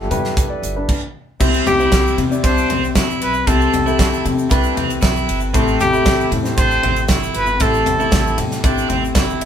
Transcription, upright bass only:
0.11 0.43 G2 loud
0.63 0.84 G1 medium
1.41 1.62 C2 loud
1.66 1.87 C2 loud
1.92 2.13 C2 medium
2.18 2.39 C3 loud
2.44 2.65 C2 loud
2.70 2.91 C2 medium
2.96 3.17 B1 medium
3.22 3.43 B1 medium
3.47 3.69 C2 loud
3.73 3.94 C2 medium
3.99 4.20 C2 medium
4.25 4.46 C3 loud
4.51 4.72 C2 medium
4.77 4.98 C2 medium
5.03 5.24 B1 medium
5.28 5.54 G1 medium
5.54 5.75 A1 loud
5.80 6.01 A1 medium
6.06 6.27 A1 loud
6.31 6.53 A2 loud
6.58 6.79 A1 loud
6.83 7.04 A1 loud
7.09 7.30 G1 medium
7.35 7.61 G1 medium
7.61 7.82 A1 loud
7.87 8.08 A1 medium
8.12 8.33 A1 medium
8.38 8.65 A2 loud
8.64 8.85 A1 loud
8.89 9.11 A1 medium
9.15 9.37 G1 medium
9.41 9.45 G1 medium

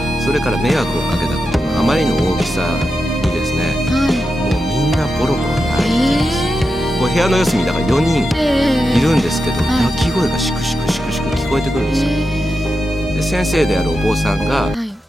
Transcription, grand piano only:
0.00 1.54 D#3 medium
0.00 0.69 A#3 loud
0.00 0.68 D#4 medium
0.00 0.69 F4 medium
0.00 0.69 A#4 medium
0.00 0.69 D#5 loud
0.68 1.49 A#3 medium
0.68 1.49 D#4 medium
0.68 1.49 F4 medium
0.68 1.49 A#4 medium
0.68 1.49 D#5 medium
1.54 2.78 D#3 medium
1.54 2.35 C4 medium
1.54 2.35 D#4 medium
1.54 2.35 G4 medium
1.54 2.35 C5 medium
1.54 2.35 D#5 loud
2.40 3.20 C4 medium
2.40 3.20 D#4 medium
2.40 3.20 G4 medium
2.40 3.20 C5 medium
2.40 3.20 F5 medium
3.23 4.04 C4 medium
3.23 4.04 D#4 medium
3.23 4.04 G4 medium
3.23 4.04 C5 medium
3.23 4.04 D#5 medium
4.08 4.89 C4 medium
4.08 4.89 D#4 medium
4.08 4.89 G4 medium
4.08 4.89 C5 medium
4.08 4.89 F5 medium
4.92 6.16 D#3 medium
4.92 5.73 A#3 medium
4.92 5.73 D#4 medium
4.92 5.73 F4 medium
4.92 5.73 A#4 medium
4.92 5.73 D#5 loud
5.76 6.57 A#3 medium
5.76 6.57 D#4 medium
5.76 6.57 F4 medium
5.76 6.57 A#4 medium
5.76 6.57 D#5 medium
6.61 7.42 A#3 medium
6.61 7.42 D#4 medium
6.61 7.42 F4 medium
6.61 7.42 A#4 medium
6.61 6.69 D5 medium
6.68 7.45 D#5 medium
7.46 8.27 A#3 medium
7.46 8.27 D#4 medium
7.46 8.27 F4 medium
7.46 8.27 A#4 medium
7.46 8.27 D#5 medium
8.32 9.55 A#2 medium
8.32 9.12 A#3 loud
8.32 9.12 D#4 medium
8.32 9.12 G4 medium
8.32 9.12 A#4 medium
8.32 9.12 D#5 loud
9.16 9.97 A#3 medium
9.16 9.97 D#4 medium
9.16 9.97 G4 medium
9.16 9.98 A#4 medium
9.16 9.97 D#5 medium
10.02 10.84 A#3 medium
10.02 10.84 D#4 medium
10.02 10.84 G4 medium
10.02 10.84 A#4 medium
10.02 10.84 D#5 medium
10.89 11.72 A#3 medium
10.89 11.73 D#4 medium
10.89 11.73 G4 medium
10.89 11.73 A#4 medium
10.89 10.96 D5 medium
10.97 11.76 D#5 medium
11.76 13.04 G#2 medium
11.76 13.04 D#3 medium
11.76 12.60 D#4 medium
11.76 12.60 G4 medium
11.76 12.60 G#4 medium
11.76 12.60 C5 medium
12.65 13.48 D#4 medium
12.65 13.48 G4 medium
12.65 13.48 G#4 medium
12.65 13.49 C5 medium
13.52 14.35 D#4 medium
13.52 14.35 G#4 medium
13.52 14.36 C5 medium
14.40 14.74 D#4 medium
14.40 14.74 G#4 medium
14.40 14.74 C5 medium

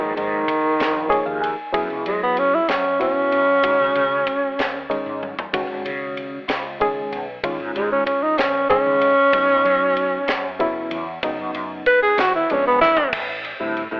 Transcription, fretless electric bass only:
0.00 0.13 G#2 medium
0.17 0.43 G#2 medium
0.65 muted fretless electric bass stroke soft
0.80 1.06 A#1 loud
1.26 1.53 D#2 medium
1.74 1.87 F#2 medium
1.90 2.03 C#2 loud
2.06 2.59 F#3 medium
2.69 3.21 F#2 loud
3.32 3.58 F#2 medium
3.64 3.77 G#2 loud
3.80 3.93 C#3 medium
3.95 4.22 C#3 medium
4.43 muted fretless electric bass stroke soft
4.59 4.85 D#2 loud
5.06 5.32 G#2 medium
5.54 5.67 C#2 medium
5.70 5.83 G#1 medium
5.85 6.38 C#3 medium
6.48 7.01 C#2 loud
7.12 7.38 B1 medium
7.44 7.57 D#2 loud
7.60 7.73 G#2 medium
7.75 8.01 G#2 medium
8.22 muted fretless electric bass stroke soft
8.38 8.64 A#1 loud
8.86 9.12 D#2 medium
9.34 9.46 F#2 loud
9.49 9.62 C#2 medium
9.64 10.17 F#3 medium
10.28 10.81 F#2 loud
10.91 11.18 E2 medium
11.23 11.36 C#2 loud
11.39 11.52 F#2 medium
11.55 11.81 F#2 medium
12.02 muted fretless electric bass stroke soft
12.18 12.44 E2 loud
12.65 12.92 A#1 medium
13.13 13.52 A1 loud
13.61 13.87 A2 medium
13.91 13.99 A2 medium

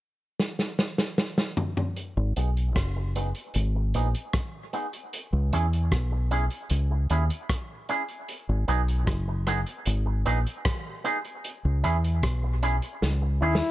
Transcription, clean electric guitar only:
2.36 2.48 B3 medium
2.36 2.49 D#4 medium
2.36 2.49 G#4 medium
2.96 muted clean electric guitar stroke medium
3.16 3.28 B3 medium
3.16 3.28 D#4 medium
3.16 3.28 G#4 medium
3.75 muted clean electric guitar stroke soft
3.95 4.07 B3 medium
3.95 4.07 D#4 medium
3.95 4.07 G#4 medium
4.73 4.85 B3 medium
4.73 4.86 D#4 medium
4.73 4.86 G#4 medium
5.53 5.65 C#4 medium
5.53 5.65 E4 medium
5.53 5.65 G#4 medium
6.12 muted clean electric guitar stroke medium
6.31 6.43 C#4 medium
6.31 6.44 E4 medium
6.31 6.44 G#4 medium
6.91 muted clean electric guitar stroke medium
7.10 7.22 C#4 medium
7.10 7.23 E4 medium
7.10 7.23 G#4 medium
7.89 8.01 C#4 medium
7.89 8.02 E4 medium
7.89 8.02 G#4 loud
8.68 8.80 B3 medium
8.68 8.80 D#4 medium
8.68 8.81 G#4 medium
9.28 muted clean electric guitar stroke medium
9.47 9.59 B3 medium
9.47 9.59 D#4 medium
9.47 9.60 G#4 medium
10.06 muted clean electric guitar stroke medium
10.26 10.38 B3 medium
10.26 10.38 D#4 loud
10.26 10.38 G#4 medium
11.04 11.17 B3 medium
11.04 11.17 D#4 medium
11.04 11.17 G#4 medium
11.83 11.96 C#4 medium
11.83 11.96 E4 medium
11.83 11.96 G#4 medium
12.43 muted clean electric guitar stroke medium
12.63 12.75 C#4 medium
12.63 12.75 E4 medium
12.63 12.75 G#4 medium
13.22 muted clean electric guitar stroke soft
13.42 13.54 C#4 medium
13.42 13.54 E4 medium
13.42 13.55 G#4 medium

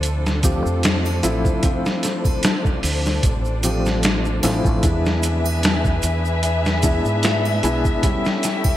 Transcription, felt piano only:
0.00 0.39 F3 medium
0.00 0.40 A3 medium
0.00 0.40 C4 medium
0.00 0.40 E4 medium
0.43 1.19 F3 medium
0.43 1.19 A3 medium
0.43 1.19 C4 medium
0.43 1.19 G4 medium
1.23 1.59 F3 medium
1.23 1.59 A3 medium
1.23 1.59 C4 medium
1.23 1.59 E4 loud
1.63 3.59 F3 medium
1.63 3.60 A3 medium
1.63 3.60 C4 medium
1.63 3.60 E4 medium
3.63 4.39 F3 medium
3.63 4.39 A3 medium
3.63 4.39 C4 medium
3.63 4.39 G4 medium
4.43 4.79 F3 medium
4.43 4.79 A3 medium
4.43 4.79 C4 medium
4.43 4.79 E4 loud
4.82 6.79 G#3 medium
4.82 6.80 B3 medium
4.82 6.80 D4 medium
4.82 6.80 E4 medium
6.83 7.59 G#3 medium
6.83 7.59 B3 medium
6.83 7.59 D4 medium
6.83 7.59 E4 medium
7.63 7.99 G#3 medium
7.63 7.99 B3 medium
7.63 7.99 D4 medium
7.63 7.99 E4 loud
8.02 8.76 G3 medium
8.02 8.76 B3 medium
8.02 8.76 C#4 medium
8.02 8.76 E4 medium

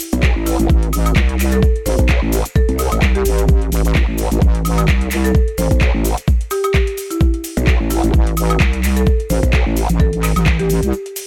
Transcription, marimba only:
0.46 0.93 E4 medium
1.52 1.84 A4 loud
1.86 2.32 C5 medium
2.56 2.70 A4 medium
3.15 3.49 G4 medium
5.24 5.56 A4 loud
5.58 6.05 C5 loud
6.51 6.59 G4 medium
6.64 6.71 G4 medium
7.11 7.22 E4 medium
7.90 8.37 E4 medium
8.97 9.28 A4 loud
9.30 9.77 C5 medium
10.00 10.14 A4 medium
10.59 10.93 G4 medium

